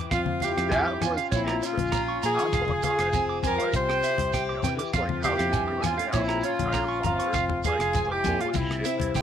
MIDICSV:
0, 0, Header, 1, 9, 480
1, 0, Start_track
1, 0, Key_signature, -4, "minor"
1, 0, Tempo, 602410
1, 92, Time_signature, 4, 2, 24, 8
1, 7338, End_track
2, 0, Start_track
2, 0, Title_t, "Clean electric guitar"
2, 0, Program_c, 0, 27
2, 88, Note_on_c, 0, 77, 73
2, 163, Note_off_c, 0, 77, 0
2, 333, Note_on_c, 0, 77, 73
2, 407, Note_off_c, 0, 77, 0
2, 457, Note_on_c, 0, 77, 66
2, 528, Note_off_c, 0, 77, 0
2, 570, Note_on_c, 0, 80, 76
2, 644, Note_off_c, 0, 80, 0
2, 698, Note_on_c, 0, 86, 70
2, 768, Note_off_c, 0, 86, 0
2, 812, Note_on_c, 0, 80, 68
2, 886, Note_off_c, 0, 80, 0
2, 933, Note_on_c, 0, 77, 64
2, 1005, Note_off_c, 0, 77, 0
2, 1047, Note_on_c, 0, 73, 67
2, 1122, Note_off_c, 0, 73, 0
2, 1173, Note_on_c, 0, 82, 61
2, 1245, Note_off_c, 0, 82, 0
2, 1529, Note_on_c, 0, 82, 75
2, 1604, Note_off_c, 0, 82, 0
2, 1661, Note_on_c, 0, 85, 65
2, 1730, Note_off_c, 0, 85, 0
2, 1779, Note_on_c, 0, 82, 75
2, 1851, Note_off_c, 0, 82, 0
2, 1898, Note_on_c, 0, 85, 66
2, 1968, Note_off_c, 0, 85, 0
2, 2026, Note_on_c, 0, 77, 81
2, 2096, Note_off_c, 0, 77, 0
2, 2264, Note_on_c, 0, 77, 72
2, 2334, Note_off_c, 0, 77, 0
2, 2388, Note_on_c, 0, 77, 64
2, 2456, Note_off_c, 0, 77, 0
2, 2506, Note_on_c, 0, 80, 77
2, 2575, Note_off_c, 0, 80, 0
2, 2625, Note_on_c, 0, 86, 73
2, 2693, Note_off_c, 0, 86, 0
2, 2736, Note_on_c, 0, 80, 72
2, 2809, Note_off_c, 0, 80, 0
2, 2855, Note_on_c, 0, 77, 65
2, 2926, Note_off_c, 0, 77, 0
2, 3098, Note_on_c, 0, 79, 68
2, 3168, Note_off_c, 0, 79, 0
2, 3218, Note_on_c, 0, 76, 69
2, 3290, Note_off_c, 0, 76, 0
2, 3454, Note_on_c, 0, 79, 82
2, 3527, Note_off_c, 0, 79, 0
2, 3579, Note_on_c, 0, 86, 69
2, 3649, Note_off_c, 0, 86, 0
2, 3695, Note_on_c, 0, 79, 71
2, 3768, Note_off_c, 0, 79, 0
2, 3814, Note_on_c, 0, 86, 71
2, 3886, Note_off_c, 0, 86, 0
2, 3931, Note_on_c, 0, 77, 78
2, 4005, Note_off_c, 0, 77, 0
2, 4176, Note_on_c, 0, 77, 73
2, 4249, Note_off_c, 0, 77, 0
2, 4287, Note_on_c, 0, 77, 66
2, 4361, Note_off_c, 0, 77, 0
2, 4404, Note_on_c, 0, 80, 75
2, 4480, Note_off_c, 0, 80, 0
2, 4639, Note_on_c, 0, 80, 74
2, 4717, Note_off_c, 0, 80, 0
2, 4763, Note_on_c, 0, 77, 67
2, 4838, Note_off_c, 0, 77, 0
2, 4884, Note_on_c, 0, 73, 70
2, 4960, Note_off_c, 0, 73, 0
2, 5006, Note_on_c, 0, 82, 69
2, 5080, Note_off_c, 0, 82, 0
2, 5125, Note_on_c, 0, 73, 69
2, 5201, Note_off_c, 0, 73, 0
2, 5365, Note_on_c, 0, 82, 75
2, 5441, Note_off_c, 0, 82, 0
2, 5486, Note_on_c, 0, 85, 69
2, 5560, Note_off_c, 0, 85, 0
2, 5606, Note_on_c, 0, 82, 70
2, 5682, Note_off_c, 0, 82, 0
2, 5731, Note_on_c, 0, 85, 70
2, 5803, Note_off_c, 0, 85, 0
2, 5852, Note_on_c, 0, 77, 76
2, 5926, Note_off_c, 0, 77, 0
2, 6100, Note_on_c, 0, 77, 71
2, 6171, Note_off_c, 0, 77, 0
2, 6225, Note_on_c, 0, 77, 64
2, 6293, Note_off_c, 0, 77, 0
2, 6344, Note_on_c, 0, 80, 74
2, 6414, Note_off_c, 0, 80, 0
2, 6467, Note_on_c, 0, 86, 72
2, 6535, Note_off_c, 0, 86, 0
2, 6581, Note_on_c, 0, 80, 67
2, 6652, Note_off_c, 0, 80, 0
2, 6702, Note_on_c, 0, 77, 66
2, 6771, Note_off_c, 0, 77, 0
2, 7057, Note_on_c, 0, 76, 65
2, 7129, Note_off_c, 0, 76, 0
2, 7301, Note_on_c, 0, 79, 73
2, 7338, Note_off_c, 0, 79, 0
2, 7338, End_track
3, 0, Start_track
3, 0, Title_t, "Horn section"
3, 0, Program_c, 1, 61
3, 96, Note_on_c, 1, 65, 78
3, 98, Note_on_c, 1, 60, 63
3, 318, Note_off_c, 1, 60, 0
3, 318, Note_off_c, 1, 65, 0
3, 343, Note_on_c, 1, 64, 71
3, 344, Note_on_c, 1, 67, 84
3, 818, Note_off_c, 1, 64, 0
3, 818, Note_off_c, 1, 67, 0
3, 826, Note_on_c, 1, 61, 59
3, 827, Note_on_c, 1, 65, 73
3, 1043, Note_off_c, 1, 61, 0
3, 1043, Note_off_c, 1, 65, 0
3, 1066, Note_on_c, 1, 60, 67
3, 1073, Note_on_c, 1, 64, 83
3, 1283, Note_off_c, 1, 60, 0
3, 1287, Note_off_c, 1, 64, 0
3, 1304, Note_on_c, 1, 61, 70
3, 1310, Note_on_c, 1, 65, 93
3, 1770, Note_off_c, 1, 65, 0
3, 1778, Note_off_c, 1, 61, 0
3, 1780, Note_on_c, 1, 65, 73
3, 1787, Note_on_c, 1, 68, 97
3, 2224, Note_off_c, 1, 65, 0
3, 2228, Note_off_c, 1, 68, 0
3, 2255, Note_on_c, 1, 65, 76
3, 2260, Note_on_c, 1, 68, 95
3, 2702, Note_off_c, 1, 65, 0
3, 2704, Note_off_c, 1, 68, 0
3, 2739, Note_on_c, 1, 67, 74
3, 2743, Note_on_c, 1, 70, 93
3, 2959, Note_off_c, 1, 67, 0
3, 2961, Note_off_c, 1, 70, 0
3, 2989, Note_on_c, 1, 72, 105
3, 2990, Note_on_c, 1, 67, 82
3, 3669, Note_off_c, 1, 67, 0
3, 3669, Note_off_c, 1, 72, 0
3, 3937, Note_on_c, 1, 65, 83
3, 3941, Note_on_c, 1, 60, 67
3, 4158, Note_off_c, 1, 65, 0
3, 4160, Note_off_c, 1, 60, 0
3, 4172, Note_on_c, 1, 67, 90
3, 4176, Note_on_c, 1, 64, 66
3, 4620, Note_off_c, 1, 67, 0
3, 4622, Note_off_c, 1, 64, 0
3, 4652, Note_on_c, 1, 61, 57
3, 4655, Note_on_c, 1, 65, 79
3, 4875, Note_off_c, 1, 61, 0
3, 4877, Note_off_c, 1, 65, 0
3, 4887, Note_on_c, 1, 64, 88
3, 4892, Note_on_c, 1, 60, 68
3, 5112, Note_off_c, 1, 64, 0
3, 5115, Note_off_c, 1, 60, 0
3, 5124, Note_on_c, 1, 65, 92
3, 5125, Note_on_c, 1, 61, 71
3, 5603, Note_off_c, 1, 65, 0
3, 5609, Note_off_c, 1, 61, 0
3, 5613, Note_on_c, 1, 65, 94
3, 5617, Note_on_c, 1, 60, 74
3, 6061, Note_off_c, 1, 65, 0
3, 6062, Note_off_c, 1, 60, 0
3, 6102, Note_on_c, 1, 68, 103
3, 6105, Note_on_c, 1, 65, 78
3, 6451, Note_on_c, 1, 67, 91
3, 6457, Note_on_c, 1, 64, 70
3, 6459, Note_off_c, 1, 68, 0
3, 6460, Note_off_c, 1, 65, 0
3, 6675, Note_off_c, 1, 67, 0
3, 6679, Note_off_c, 1, 64, 0
3, 6697, Note_on_c, 1, 65, 79
3, 6701, Note_on_c, 1, 61, 62
3, 6813, Note_off_c, 1, 65, 0
3, 6816, Note_off_c, 1, 61, 0
3, 6817, Note_on_c, 1, 64, 84
3, 6823, Note_on_c, 1, 60, 70
3, 7338, Note_off_c, 1, 60, 0
3, 7338, Note_off_c, 1, 64, 0
3, 7338, End_track
4, 0, Start_track
4, 0, Title_t, "Steel-string acoustic guitar"
4, 0, Program_c, 2, 25
4, 0, Note_on_c, 2, 52, 58
4, 92, Note_off_c, 2, 52, 0
4, 97, Note_on_c, 2, 41, 66
4, 349, Note_on_c, 2, 60, 54
4, 573, Note_off_c, 2, 41, 0
4, 576, Note_on_c, 2, 43, 58
4, 814, Note_off_c, 2, 43, 0
4, 1062, Note_on_c, 2, 46, 65
4, 1303, Note_off_c, 2, 60, 0
4, 1306, Note_on_c, 2, 61, 51
4, 1539, Note_off_c, 2, 61, 0
4, 1549, Note_on_c, 2, 61, 59
4, 1783, Note_on_c, 2, 53, 61
4, 1990, Note_off_c, 2, 53, 0
4, 1992, Note_off_c, 2, 61, 0
4, 2017, Note_off_c, 2, 46, 0
4, 2504, Note_on_c, 2, 60, 59
4, 2742, Note_on_c, 2, 53, 62
4, 2949, Note_off_c, 2, 53, 0
4, 2985, Note_on_c, 2, 48, 70
4, 3222, Note_off_c, 2, 60, 0
4, 3225, Note_on_c, 2, 64, 55
4, 3463, Note_on_c, 2, 67, 68
4, 3698, Note_on_c, 2, 52, 57
4, 3699, Note_off_c, 2, 48, 0
4, 3907, Note_off_c, 2, 52, 0
4, 3909, Note_off_c, 2, 67, 0
4, 3911, Note_off_c, 2, 64, 0
4, 3938, Note_on_c, 2, 41, 69
4, 4178, Note_on_c, 2, 60, 55
4, 4402, Note_off_c, 2, 41, 0
4, 4406, Note_on_c, 2, 43, 65
4, 4647, Note_off_c, 2, 43, 0
4, 4650, Note_on_c, 2, 44, 64
4, 4881, Note_on_c, 2, 46, 65
4, 4891, Note_off_c, 2, 44, 0
4, 5126, Note_off_c, 2, 60, 0
4, 5129, Note_on_c, 2, 61, 57
4, 5365, Note_off_c, 2, 61, 0
4, 5374, Note_on_c, 2, 61, 60
4, 5604, Note_on_c, 2, 53, 59
4, 5820, Note_off_c, 2, 53, 0
4, 5825, Note_off_c, 2, 61, 0
4, 5845, Note_on_c, 2, 41, 67
4, 5847, Note_off_c, 2, 46, 0
4, 6317, Note_off_c, 2, 41, 0
4, 6321, Note_on_c, 2, 44, 62
4, 6566, Note_off_c, 2, 44, 0
4, 6566, Note_on_c, 2, 46, 58
4, 6798, Note_off_c, 2, 46, 0
4, 6801, Note_on_c, 2, 48, 64
4, 7050, Note_on_c, 2, 60, 56
4, 7276, Note_off_c, 2, 60, 0
4, 7286, Note_on_c, 2, 60, 59
4, 7338, Note_off_c, 2, 48, 0
4, 7338, Note_off_c, 2, 60, 0
4, 7338, End_track
5, 0, Start_track
5, 0, Title_t, "Fingered electric bass"
5, 0, Program_c, 3, 33
5, 89, Note_on_c, 3, 41, 91
5, 421, Note_off_c, 3, 41, 0
5, 456, Note_on_c, 3, 41, 92
5, 782, Note_off_c, 3, 41, 0
5, 811, Note_on_c, 3, 40, 80
5, 922, Note_off_c, 3, 40, 0
5, 1051, Note_on_c, 3, 34, 86
5, 1270, Note_off_c, 3, 34, 0
5, 1413, Note_on_c, 3, 34, 79
5, 1740, Note_off_c, 3, 34, 0
5, 1779, Note_on_c, 3, 46, 81
5, 1887, Note_off_c, 3, 46, 0
5, 2017, Note_on_c, 3, 29, 86
5, 2233, Note_off_c, 3, 29, 0
5, 2380, Note_on_c, 3, 29, 89
5, 2703, Note_off_c, 3, 29, 0
5, 2738, Note_on_c, 3, 41, 92
5, 2846, Note_off_c, 3, 41, 0
5, 2977, Note_on_c, 3, 36, 88
5, 3193, Note_off_c, 3, 36, 0
5, 3339, Note_on_c, 3, 36, 81
5, 3663, Note_off_c, 3, 36, 0
5, 3697, Note_on_c, 3, 48, 85
5, 3806, Note_off_c, 3, 48, 0
5, 3933, Note_on_c, 3, 41, 97
5, 4263, Note_off_c, 3, 41, 0
5, 4297, Note_on_c, 3, 41, 94
5, 4622, Note_off_c, 3, 41, 0
5, 4652, Note_on_c, 3, 40, 80
5, 4763, Note_off_c, 3, 40, 0
5, 4891, Note_on_c, 3, 34, 97
5, 5109, Note_off_c, 3, 34, 0
5, 5253, Note_on_c, 3, 34, 80
5, 5580, Note_off_c, 3, 34, 0
5, 5608, Note_on_c, 3, 31, 84
5, 5721, Note_off_c, 3, 31, 0
5, 5852, Note_on_c, 3, 29, 94
5, 6070, Note_off_c, 3, 29, 0
5, 6206, Note_on_c, 3, 29, 90
5, 6536, Note_off_c, 3, 29, 0
5, 6570, Note_on_c, 3, 41, 88
5, 6681, Note_off_c, 3, 41, 0
5, 6812, Note_on_c, 3, 36, 79
5, 7030, Note_off_c, 3, 36, 0
5, 7172, Note_on_c, 3, 36, 79
5, 7338, Note_off_c, 3, 36, 0
5, 7338, End_track
6, 0, Start_track
6, 0, Title_t, "Muted clean electric guitar strokes"
6, 1296, Note_on_c, 9, 29, 66
6, 1376, Note_off_c, 9, 29, 0
6, 2984, Note_on_c, 9, 29, 71
6, 3063, Note_off_c, 9, 29, 0
6, 4525, Note_on_c, 9, 29, 74
6, 4605, Note_off_c, 9, 29, 0
6, 6821, Note_on_c, 9, 29, 74
6, 6900, Note_off_c, 9, 29, 0
6, 7338, End_track
7, 0, Start_track
7, 0, Title_t, "Muted steel-string acoustic guitar strokes"
7, 2023, Note_on_c, 9, 29, 67
7, 2103, Note_off_c, 9, 29, 0
7, 2269, Note_on_c, 9, 29, 56
7, 2349, Note_off_c, 9, 29, 0
7, 7338, End_track
8, 0, Start_track
8, 0, Title_t, "Shekere"
8, 98, Note_on_c, 9, 82, 76
8, 178, Note_off_c, 9, 82, 0
8, 337, Note_on_c, 9, 82, 61
8, 417, Note_off_c, 9, 82, 0
8, 576, Note_on_c, 9, 82, 74
8, 656, Note_off_c, 9, 82, 0
8, 818, Note_on_c, 9, 82, 65
8, 898, Note_off_c, 9, 82, 0
8, 1054, Note_on_c, 9, 82, 85
8, 1133, Note_off_c, 9, 82, 0
8, 1295, Note_on_c, 9, 82, 65
8, 1375, Note_off_c, 9, 82, 0
8, 1537, Note_on_c, 9, 82, 91
8, 1617, Note_off_c, 9, 82, 0
8, 1773, Note_on_c, 9, 82, 68
8, 1853, Note_off_c, 9, 82, 0
8, 2011, Note_on_c, 9, 82, 89
8, 2091, Note_off_c, 9, 82, 0
8, 2250, Note_on_c, 9, 82, 69
8, 2329, Note_off_c, 9, 82, 0
8, 2493, Note_on_c, 9, 82, 90
8, 2573, Note_off_c, 9, 82, 0
8, 2739, Note_on_c, 9, 82, 68
8, 2818, Note_off_c, 9, 82, 0
8, 2971, Note_on_c, 9, 82, 91
8, 3051, Note_off_c, 9, 82, 0
8, 3210, Note_on_c, 9, 82, 61
8, 3290, Note_off_c, 9, 82, 0
8, 3449, Note_on_c, 9, 82, 89
8, 3528, Note_off_c, 9, 82, 0
8, 3691, Note_on_c, 9, 82, 69
8, 3770, Note_off_c, 9, 82, 0
8, 3933, Note_on_c, 9, 82, 84
8, 4012, Note_off_c, 9, 82, 0
8, 4168, Note_on_c, 9, 82, 68
8, 4248, Note_off_c, 9, 82, 0
8, 4405, Note_on_c, 9, 82, 82
8, 4485, Note_off_c, 9, 82, 0
8, 4647, Note_on_c, 9, 82, 69
8, 4726, Note_off_c, 9, 82, 0
8, 4886, Note_on_c, 9, 82, 91
8, 4965, Note_off_c, 9, 82, 0
8, 5360, Note_on_c, 9, 82, 83
8, 5439, Note_off_c, 9, 82, 0
8, 5841, Note_on_c, 9, 82, 78
8, 5921, Note_off_c, 9, 82, 0
8, 6083, Note_on_c, 9, 82, 65
8, 6162, Note_off_c, 9, 82, 0
8, 6328, Note_on_c, 9, 82, 78
8, 6408, Note_off_c, 9, 82, 0
8, 6568, Note_on_c, 9, 82, 67
8, 6648, Note_off_c, 9, 82, 0
8, 6803, Note_on_c, 9, 82, 84
8, 6882, Note_off_c, 9, 82, 0
8, 7047, Note_on_c, 9, 82, 66
8, 7126, Note_off_c, 9, 82, 0
8, 7292, Note_on_c, 9, 82, 88
8, 7338, Note_off_c, 9, 82, 0
8, 7338, End_track
9, 0, Start_track
9, 0, Title_t, "Drums"
9, 90, Note_on_c, 9, 36, 79
9, 93, Note_on_c, 9, 37, 62
9, 93, Note_on_c, 9, 42, 45
9, 169, Note_off_c, 9, 36, 0
9, 173, Note_off_c, 9, 37, 0
9, 173, Note_off_c, 9, 42, 0
9, 205, Note_on_c, 9, 63, 76
9, 285, Note_off_c, 9, 63, 0
9, 321, Note_on_c, 9, 63, 66
9, 336, Note_on_c, 9, 42, 52
9, 400, Note_off_c, 9, 63, 0
9, 415, Note_off_c, 9, 42, 0
9, 460, Note_on_c, 9, 37, 61
9, 460, Note_on_c, 9, 42, 46
9, 539, Note_off_c, 9, 37, 0
9, 539, Note_off_c, 9, 42, 0
9, 570, Note_on_c, 9, 64, 59
9, 571, Note_on_c, 9, 36, 67
9, 575, Note_on_c, 9, 42, 43
9, 650, Note_off_c, 9, 64, 0
9, 651, Note_off_c, 9, 36, 0
9, 655, Note_off_c, 9, 42, 0
9, 808, Note_on_c, 9, 64, 67
9, 810, Note_on_c, 9, 37, 66
9, 810, Note_on_c, 9, 42, 48
9, 887, Note_off_c, 9, 64, 0
9, 890, Note_off_c, 9, 37, 0
9, 890, Note_off_c, 9, 42, 0
9, 938, Note_on_c, 9, 42, 43
9, 1017, Note_off_c, 9, 42, 0
9, 1053, Note_on_c, 9, 36, 75
9, 1055, Note_on_c, 9, 42, 43
9, 1133, Note_off_c, 9, 36, 0
9, 1134, Note_off_c, 9, 42, 0
9, 1178, Note_on_c, 9, 37, 65
9, 1257, Note_off_c, 9, 37, 0
9, 1299, Note_on_c, 9, 42, 49
9, 1379, Note_off_c, 9, 42, 0
9, 1415, Note_on_c, 9, 63, 72
9, 1425, Note_on_c, 9, 42, 44
9, 1494, Note_off_c, 9, 63, 0
9, 1504, Note_off_c, 9, 42, 0
9, 1531, Note_on_c, 9, 37, 63
9, 1531, Note_on_c, 9, 42, 47
9, 1533, Note_on_c, 9, 36, 63
9, 1611, Note_off_c, 9, 37, 0
9, 1611, Note_off_c, 9, 42, 0
9, 1613, Note_off_c, 9, 36, 0
9, 1779, Note_on_c, 9, 42, 46
9, 1859, Note_off_c, 9, 42, 0
9, 1903, Note_on_c, 9, 42, 48
9, 1983, Note_off_c, 9, 42, 0
9, 2016, Note_on_c, 9, 36, 78
9, 2018, Note_on_c, 9, 37, 64
9, 2018, Note_on_c, 9, 42, 43
9, 2095, Note_off_c, 9, 36, 0
9, 2097, Note_off_c, 9, 37, 0
9, 2097, Note_off_c, 9, 42, 0
9, 2135, Note_on_c, 9, 63, 73
9, 2214, Note_off_c, 9, 63, 0
9, 2257, Note_on_c, 9, 63, 66
9, 2258, Note_on_c, 9, 42, 51
9, 2337, Note_off_c, 9, 63, 0
9, 2338, Note_off_c, 9, 42, 0
9, 2380, Note_on_c, 9, 37, 64
9, 2380, Note_on_c, 9, 42, 44
9, 2460, Note_off_c, 9, 37, 0
9, 2460, Note_off_c, 9, 42, 0
9, 2497, Note_on_c, 9, 36, 62
9, 2499, Note_on_c, 9, 64, 62
9, 2500, Note_on_c, 9, 42, 45
9, 2577, Note_off_c, 9, 36, 0
9, 2578, Note_off_c, 9, 64, 0
9, 2580, Note_off_c, 9, 42, 0
9, 2732, Note_on_c, 9, 64, 71
9, 2738, Note_on_c, 9, 36, 65
9, 2743, Note_on_c, 9, 42, 51
9, 2812, Note_off_c, 9, 64, 0
9, 2818, Note_off_c, 9, 36, 0
9, 2822, Note_off_c, 9, 42, 0
9, 2866, Note_on_c, 9, 42, 48
9, 2946, Note_off_c, 9, 42, 0
9, 2977, Note_on_c, 9, 36, 83
9, 2979, Note_on_c, 9, 42, 48
9, 3057, Note_off_c, 9, 36, 0
9, 3059, Note_off_c, 9, 42, 0
9, 3104, Note_on_c, 9, 37, 64
9, 3184, Note_off_c, 9, 37, 0
9, 3218, Note_on_c, 9, 42, 53
9, 3298, Note_off_c, 9, 42, 0
9, 3331, Note_on_c, 9, 63, 76
9, 3341, Note_on_c, 9, 42, 50
9, 3411, Note_off_c, 9, 63, 0
9, 3420, Note_off_c, 9, 42, 0
9, 3456, Note_on_c, 9, 36, 66
9, 3460, Note_on_c, 9, 37, 63
9, 3460, Note_on_c, 9, 42, 50
9, 3536, Note_off_c, 9, 36, 0
9, 3540, Note_off_c, 9, 37, 0
9, 3540, Note_off_c, 9, 42, 0
9, 3688, Note_on_c, 9, 64, 71
9, 3702, Note_on_c, 9, 42, 52
9, 3768, Note_off_c, 9, 64, 0
9, 3781, Note_off_c, 9, 42, 0
9, 3817, Note_on_c, 9, 42, 52
9, 3897, Note_off_c, 9, 42, 0
9, 3932, Note_on_c, 9, 37, 62
9, 3932, Note_on_c, 9, 42, 48
9, 3934, Note_on_c, 9, 36, 84
9, 4011, Note_off_c, 9, 37, 0
9, 4011, Note_off_c, 9, 42, 0
9, 4013, Note_off_c, 9, 36, 0
9, 4055, Note_on_c, 9, 63, 79
9, 4135, Note_off_c, 9, 63, 0
9, 4176, Note_on_c, 9, 63, 70
9, 4178, Note_on_c, 9, 42, 50
9, 4256, Note_off_c, 9, 63, 0
9, 4257, Note_off_c, 9, 42, 0
9, 4297, Note_on_c, 9, 37, 60
9, 4297, Note_on_c, 9, 42, 49
9, 4377, Note_off_c, 9, 37, 0
9, 4377, Note_off_c, 9, 42, 0
9, 4410, Note_on_c, 9, 64, 63
9, 4412, Note_on_c, 9, 36, 70
9, 4413, Note_on_c, 9, 42, 52
9, 4489, Note_off_c, 9, 64, 0
9, 4492, Note_off_c, 9, 36, 0
9, 4492, Note_off_c, 9, 42, 0
9, 4650, Note_on_c, 9, 64, 75
9, 4653, Note_on_c, 9, 37, 66
9, 4653, Note_on_c, 9, 42, 50
9, 4729, Note_off_c, 9, 64, 0
9, 4732, Note_off_c, 9, 37, 0
9, 4732, Note_off_c, 9, 42, 0
9, 4775, Note_on_c, 9, 42, 47
9, 4855, Note_off_c, 9, 42, 0
9, 4889, Note_on_c, 9, 42, 47
9, 4890, Note_on_c, 9, 36, 78
9, 4969, Note_off_c, 9, 42, 0
9, 4970, Note_off_c, 9, 36, 0
9, 5011, Note_on_c, 9, 37, 68
9, 5090, Note_off_c, 9, 37, 0
9, 5128, Note_on_c, 9, 42, 51
9, 5207, Note_off_c, 9, 42, 0
9, 5253, Note_on_c, 9, 63, 76
9, 5254, Note_on_c, 9, 42, 43
9, 5333, Note_off_c, 9, 63, 0
9, 5334, Note_off_c, 9, 42, 0
9, 5370, Note_on_c, 9, 36, 64
9, 5371, Note_on_c, 9, 37, 65
9, 5371, Note_on_c, 9, 42, 46
9, 5450, Note_off_c, 9, 36, 0
9, 5450, Note_off_c, 9, 37, 0
9, 5450, Note_off_c, 9, 42, 0
9, 5612, Note_on_c, 9, 64, 80
9, 5613, Note_on_c, 9, 42, 47
9, 5692, Note_off_c, 9, 64, 0
9, 5693, Note_off_c, 9, 42, 0
9, 5735, Note_on_c, 9, 42, 46
9, 5815, Note_off_c, 9, 42, 0
9, 5850, Note_on_c, 9, 37, 66
9, 5850, Note_on_c, 9, 42, 42
9, 5851, Note_on_c, 9, 36, 78
9, 5930, Note_off_c, 9, 37, 0
9, 5930, Note_off_c, 9, 42, 0
9, 5931, Note_off_c, 9, 36, 0
9, 5972, Note_on_c, 9, 63, 82
9, 6052, Note_off_c, 9, 63, 0
9, 6093, Note_on_c, 9, 63, 66
9, 6093, Note_on_c, 9, 64, 69
9, 6094, Note_on_c, 9, 42, 50
9, 6172, Note_off_c, 9, 63, 0
9, 6172, Note_off_c, 9, 64, 0
9, 6174, Note_off_c, 9, 42, 0
9, 6215, Note_on_c, 9, 37, 63
9, 6215, Note_on_c, 9, 42, 43
9, 6295, Note_off_c, 9, 37, 0
9, 6295, Note_off_c, 9, 42, 0
9, 6332, Note_on_c, 9, 36, 68
9, 6334, Note_on_c, 9, 42, 47
9, 6334, Note_on_c, 9, 64, 64
9, 6412, Note_off_c, 9, 36, 0
9, 6413, Note_off_c, 9, 64, 0
9, 6414, Note_off_c, 9, 42, 0
9, 6567, Note_on_c, 9, 64, 72
9, 6572, Note_on_c, 9, 36, 61
9, 6574, Note_on_c, 9, 42, 50
9, 6646, Note_off_c, 9, 64, 0
9, 6652, Note_off_c, 9, 36, 0
9, 6654, Note_off_c, 9, 42, 0
9, 6697, Note_on_c, 9, 42, 46
9, 6777, Note_off_c, 9, 42, 0
9, 6807, Note_on_c, 9, 63, 68
9, 6813, Note_on_c, 9, 36, 84
9, 6815, Note_on_c, 9, 42, 49
9, 6887, Note_off_c, 9, 63, 0
9, 6892, Note_off_c, 9, 36, 0
9, 6895, Note_off_c, 9, 42, 0
9, 6939, Note_on_c, 9, 37, 66
9, 7019, Note_off_c, 9, 37, 0
9, 7060, Note_on_c, 9, 42, 52
9, 7140, Note_off_c, 9, 42, 0
9, 7168, Note_on_c, 9, 63, 69
9, 7182, Note_on_c, 9, 42, 48
9, 7248, Note_off_c, 9, 63, 0
9, 7262, Note_off_c, 9, 42, 0
9, 7291, Note_on_c, 9, 63, 50
9, 7292, Note_on_c, 9, 36, 69
9, 7298, Note_on_c, 9, 37, 67
9, 7298, Note_on_c, 9, 42, 51
9, 7338, Note_off_c, 9, 36, 0
9, 7338, Note_off_c, 9, 37, 0
9, 7338, Note_off_c, 9, 42, 0
9, 7338, Note_off_c, 9, 63, 0
9, 7338, End_track
0, 0, End_of_file